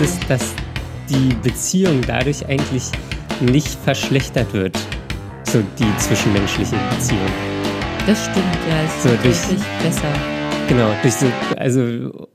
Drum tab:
CC |x-------|--------|--------|--------|
HH |--o-o-o-|o-o-o-o-|o-o-o-o-|o-o-o-o-|
SD |--o---o-|--o---o-|--o---o-|--o---o-|
BD |oo-oo--o|o--oo---|oo-oo--o|o--oo---|

CC |--------|--------|--------|--------|
HH |o-o-o-o-|o-o-o-o-|o-o-o-o-|o-o-----|
SD |--o---o-|--o---o-|--o---o-|--o---oo|
BD |oo-oo--o|o--oo--o|o--oo--o|o--o----|